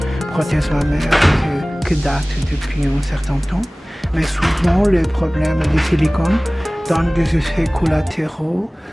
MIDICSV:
0, 0, Header, 1, 8, 480
1, 0, Start_track
1, 0, Tempo, 402685
1, 252, Time_signature, 4, 2, 24, 8
1, 9665, End_track
2, 0, Start_track
2, 0, Title_t, "Synth bell"
2, 0, Program_c, 0, 98
2, 0, Note_on_c, 0, 84, 83
2, 203, Note_off_c, 0, 84, 0
2, 249, Note_on_c, 0, 89, 102
2, 701, Note_off_c, 0, 89, 0
2, 730, Note_on_c, 0, 89, 81
2, 958, Note_off_c, 0, 89, 0
2, 970, Note_on_c, 0, 91, 89
2, 1422, Note_off_c, 0, 91, 0
2, 1450, Note_on_c, 0, 89, 78
2, 2127, Note_off_c, 0, 89, 0
2, 9665, End_track
3, 0, Start_track
3, 0, Title_t, "Grand piano"
3, 0, Program_c, 1, 0
3, 11, Note_on_c, 1, 70, 83
3, 230, Note_off_c, 1, 70, 0
3, 250, Note_on_c, 1, 68, 102
3, 589, Note_off_c, 1, 68, 0
3, 610, Note_on_c, 1, 72, 74
3, 716, Note_off_c, 1, 72, 0
3, 734, Note_on_c, 1, 72, 87
3, 1184, Note_off_c, 1, 72, 0
3, 1207, Note_on_c, 1, 74, 88
3, 1428, Note_off_c, 1, 74, 0
3, 1456, Note_on_c, 1, 72, 69
3, 1673, Note_off_c, 1, 72, 0
3, 1694, Note_on_c, 1, 79, 84
3, 1912, Note_off_c, 1, 79, 0
3, 1936, Note_on_c, 1, 77, 77
3, 2153, Note_off_c, 1, 77, 0
3, 6010, Note_on_c, 1, 70, 107
3, 6349, Note_off_c, 1, 70, 0
3, 6366, Note_on_c, 1, 72, 76
3, 6475, Note_off_c, 1, 72, 0
3, 6493, Note_on_c, 1, 72, 94
3, 7169, Note_off_c, 1, 72, 0
3, 7210, Note_on_c, 1, 74, 83
3, 7430, Note_off_c, 1, 74, 0
3, 7449, Note_on_c, 1, 72, 87
3, 7669, Note_off_c, 1, 72, 0
3, 7690, Note_on_c, 1, 70, 78
3, 7910, Note_off_c, 1, 70, 0
3, 7929, Note_on_c, 1, 68, 103
3, 8268, Note_off_c, 1, 68, 0
3, 8415, Note_on_c, 1, 72, 82
3, 8864, Note_off_c, 1, 72, 0
3, 8888, Note_on_c, 1, 74, 82
3, 9109, Note_off_c, 1, 74, 0
3, 9135, Note_on_c, 1, 72, 68
3, 9352, Note_off_c, 1, 72, 0
3, 9372, Note_on_c, 1, 79, 78
3, 9591, Note_off_c, 1, 79, 0
3, 9614, Note_on_c, 1, 77, 76
3, 9665, Note_off_c, 1, 77, 0
3, 9665, End_track
4, 0, Start_track
4, 0, Title_t, "Tine electric piano"
4, 0, Program_c, 2, 4
4, 0, Control_c, 2, 64, 127
4, 0, Note_on_c, 2, 48, 54
4, 0, Note_on_c, 2, 55, 54
4, 0, Note_on_c, 2, 63, 48
4, 0, Note_on_c, 2, 65, 58
4, 0, Note_on_c, 2, 72, 75
4, 220, Note_on_c, 2, 53, 70
4, 227, Note_off_c, 2, 65, 0
4, 241, Note_off_c, 2, 48, 0
4, 241, Note_on_c, 2, 65, 64
4, 246, Note_off_c, 2, 55, 0
4, 251, Note_off_c, 2, 63, 0
4, 261, Note_on_c, 2, 68, 64
4, 265, Control_c, 2, 64, 0
4, 267, Note_off_c, 2, 72, 0
4, 283, Note_on_c, 2, 72, 69
4, 501, Control_c, 2, 64, 127
4, 1882, Note_off_c, 2, 53, 0
4, 1892, Note_off_c, 2, 65, 0
4, 1903, Note_off_c, 2, 68, 0
4, 1909, Note_on_c, 2, 53, 52
4, 1914, Note_off_c, 2, 72, 0
4, 1919, Note_on_c, 2, 65, 47
4, 1929, Note_on_c, 2, 68, 50
4, 1940, Note_on_c, 2, 72, 63
4, 2160, Note_off_c, 2, 53, 0
4, 2165, Note_off_c, 2, 65, 0
4, 2170, Note_off_c, 2, 68, 0
4, 2176, Note_off_c, 2, 72, 0
4, 2184, Control_c, 2, 64, 0
4, 9665, End_track
5, 0, Start_track
5, 0, Title_t, "String section"
5, 0, Program_c, 3, 48
5, 0, Note_on_c, 3, 51, 81
5, 0, Note_on_c, 3, 55, 77
5, 0, Note_on_c, 3, 60, 78
5, 0, Note_on_c, 3, 67, 97
5, 203, Note_off_c, 3, 55, 0
5, 231, Note_off_c, 3, 51, 0
5, 231, Note_off_c, 3, 67, 0
5, 232, Note_off_c, 3, 60, 0
5, 254, Note_on_c, 3, 48, 84
5, 254, Note_on_c, 3, 56, 78
5, 254, Note_on_c, 3, 65, 92
5, 255, Note_on_c, 3, 53, 79
5, 2153, Note_off_c, 3, 48, 0
5, 2154, Note_off_c, 3, 53, 0
5, 2154, Note_off_c, 3, 56, 0
5, 2154, Note_off_c, 3, 65, 0
5, 9665, End_track
6, 0, Start_track
6, 0, Title_t, "808-style bass"
6, 0, Program_c, 4, 38
6, 0, Note_on_c, 4, 36, 106
6, 203, Note_off_c, 4, 36, 0
6, 612, Note_on_c, 4, 29, 104
6, 957, Note_off_c, 4, 29, 0
6, 972, Note_on_c, 4, 29, 104
6, 1432, Note_off_c, 4, 29, 0
6, 1450, Note_on_c, 4, 29, 105
6, 1681, Note_off_c, 4, 29, 0
6, 2171, Note_on_c, 4, 31, 103
6, 2862, Note_off_c, 4, 31, 0
6, 2891, Note_on_c, 4, 31, 103
6, 4283, Note_off_c, 4, 31, 0
6, 4812, Note_on_c, 4, 31, 103
6, 5272, Note_off_c, 4, 31, 0
6, 5291, Note_on_c, 4, 31, 103
6, 5522, Note_off_c, 4, 31, 0
6, 5530, Note_on_c, 4, 31, 110
6, 5890, Note_on_c, 4, 34, 100
6, 5908, Note_off_c, 4, 31, 0
6, 6005, Note_off_c, 4, 34, 0
6, 6011, Note_on_c, 4, 36, 106
6, 6702, Note_off_c, 4, 36, 0
6, 6731, Note_on_c, 4, 36, 102
6, 7883, Note_off_c, 4, 36, 0
6, 8290, Note_on_c, 4, 29, 102
6, 8636, Note_off_c, 4, 29, 0
6, 8651, Note_on_c, 4, 29, 105
6, 9112, Note_off_c, 4, 29, 0
6, 9130, Note_on_c, 4, 29, 100
6, 9361, Note_off_c, 4, 29, 0
6, 9369, Note_on_c, 4, 41, 104
6, 9665, Note_off_c, 4, 41, 0
6, 9665, End_track
7, 0, Start_track
7, 0, Title_t, "Downlifter"
7, 0, Program_c, 5, 103
7, 2172, Note_on_c, 5, 60, 82
7, 6011, Note_off_c, 5, 60, 0
7, 9665, End_track
8, 0, Start_track
8, 0, Title_t, "Drums"
8, 18, Note_on_c, 9, 42, 73
8, 137, Note_off_c, 9, 42, 0
8, 252, Note_on_c, 9, 42, 81
8, 371, Note_off_c, 9, 42, 0
8, 493, Note_on_c, 9, 46, 78
8, 611, Note_on_c, 9, 36, 97
8, 612, Note_off_c, 9, 46, 0
8, 730, Note_off_c, 9, 36, 0
8, 735, Note_on_c, 9, 42, 88
8, 851, Note_on_c, 9, 37, 94
8, 854, Note_off_c, 9, 42, 0
8, 967, Note_on_c, 9, 42, 69
8, 970, Note_off_c, 9, 37, 0
8, 972, Note_on_c, 9, 36, 101
8, 973, Note_on_c, 9, 37, 71
8, 1087, Note_off_c, 9, 42, 0
8, 1091, Note_off_c, 9, 36, 0
8, 1092, Note_off_c, 9, 37, 0
8, 1210, Note_on_c, 9, 39, 112
8, 1211, Note_on_c, 9, 42, 64
8, 1330, Note_off_c, 9, 39, 0
8, 1330, Note_off_c, 9, 42, 0
8, 1332, Note_on_c, 9, 42, 38
8, 1450, Note_off_c, 9, 42, 0
8, 1450, Note_on_c, 9, 42, 74
8, 1451, Note_on_c, 9, 36, 91
8, 1569, Note_off_c, 9, 42, 0
8, 1570, Note_off_c, 9, 36, 0
8, 1571, Note_on_c, 9, 37, 105
8, 1691, Note_off_c, 9, 37, 0
8, 2171, Note_on_c, 9, 36, 105
8, 2171, Note_on_c, 9, 42, 79
8, 2290, Note_off_c, 9, 36, 0
8, 2290, Note_off_c, 9, 42, 0
8, 2655, Note_on_c, 9, 42, 83
8, 2774, Note_off_c, 9, 42, 0
8, 2886, Note_on_c, 9, 42, 64
8, 2891, Note_on_c, 9, 36, 102
8, 3005, Note_off_c, 9, 42, 0
8, 3010, Note_off_c, 9, 36, 0
8, 3131, Note_on_c, 9, 39, 114
8, 3133, Note_on_c, 9, 42, 65
8, 3250, Note_off_c, 9, 39, 0
8, 3252, Note_off_c, 9, 42, 0
8, 3371, Note_on_c, 9, 42, 67
8, 3490, Note_off_c, 9, 42, 0
8, 3614, Note_on_c, 9, 42, 74
8, 3733, Note_off_c, 9, 42, 0
8, 3858, Note_on_c, 9, 42, 76
8, 3977, Note_off_c, 9, 42, 0
8, 4092, Note_on_c, 9, 42, 82
8, 4211, Note_off_c, 9, 42, 0
8, 4333, Note_on_c, 9, 42, 68
8, 4452, Note_off_c, 9, 42, 0
8, 4811, Note_on_c, 9, 36, 99
8, 4930, Note_off_c, 9, 36, 0
8, 5052, Note_on_c, 9, 39, 115
8, 5054, Note_on_c, 9, 42, 67
8, 5171, Note_off_c, 9, 39, 0
8, 5173, Note_off_c, 9, 42, 0
8, 5291, Note_on_c, 9, 36, 92
8, 5292, Note_on_c, 9, 42, 43
8, 5373, Note_off_c, 9, 42, 0
8, 5373, Note_on_c, 9, 42, 60
8, 5410, Note_off_c, 9, 36, 0
8, 5452, Note_off_c, 9, 42, 0
8, 5452, Note_on_c, 9, 42, 77
8, 5530, Note_on_c, 9, 36, 96
8, 5534, Note_off_c, 9, 42, 0
8, 5534, Note_on_c, 9, 42, 73
8, 5650, Note_off_c, 9, 36, 0
8, 5653, Note_off_c, 9, 42, 0
8, 5778, Note_on_c, 9, 42, 75
8, 5897, Note_off_c, 9, 42, 0
8, 6011, Note_on_c, 9, 36, 109
8, 6012, Note_on_c, 9, 42, 79
8, 6131, Note_off_c, 9, 36, 0
8, 6131, Note_off_c, 9, 42, 0
8, 6495, Note_on_c, 9, 42, 82
8, 6615, Note_off_c, 9, 42, 0
8, 6725, Note_on_c, 9, 42, 64
8, 6731, Note_on_c, 9, 36, 100
8, 6844, Note_off_c, 9, 42, 0
8, 6850, Note_off_c, 9, 36, 0
8, 6970, Note_on_c, 9, 39, 115
8, 6972, Note_on_c, 9, 42, 65
8, 7089, Note_off_c, 9, 39, 0
8, 7091, Note_off_c, 9, 42, 0
8, 7209, Note_on_c, 9, 42, 72
8, 7328, Note_off_c, 9, 42, 0
8, 7453, Note_on_c, 9, 42, 72
8, 7572, Note_off_c, 9, 42, 0
8, 7698, Note_on_c, 9, 42, 76
8, 7817, Note_off_c, 9, 42, 0
8, 7931, Note_on_c, 9, 42, 79
8, 8050, Note_off_c, 9, 42, 0
8, 8171, Note_on_c, 9, 42, 43
8, 8173, Note_on_c, 9, 46, 77
8, 8290, Note_off_c, 9, 42, 0
8, 8290, Note_on_c, 9, 36, 95
8, 8290, Note_on_c, 9, 42, 76
8, 8292, Note_off_c, 9, 46, 0
8, 8409, Note_off_c, 9, 36, 0
8, 8409, Note_off_c, 9, 42, 0
8, 8651, Note_on_c, 9, 36, 101
8, 8770, Note_off_c, 9, 36, 0
8, 8889, Note_on_c, 9, 39, 112
8, 8892, Note_on_c, 9, 42, 67
8, 9009, Note_off_c, 9, 39, 0
8, 9011, Note_off_c, 9, 42, 0
8, 9130, Note_on_c, 9, 36, 93
8, 9130, Note_on_c, 9, 42, 69
8, 9249, Note_off_c, 9, 36, 0
8, 9249, Note_off_c, 9, 42, 0
8, 9250, Note_on_c, 9, 42, 44
8, 9369, Note_off_c, 9, 42, 0
8, 9370, Note_on_c, 9, 36, 96
8, 9372, Note_on_c, 9, 42, 74
8, 9489, Note_off_c, 9, 36, 0
8, 9491, Note_off_c, 9, 42, 0
8, 9617, Note_on_c, 9, 42, 76
8, 9665, Note_off_c, 9, 42, 0
8, 9665, End_track
0, 0, End_of_file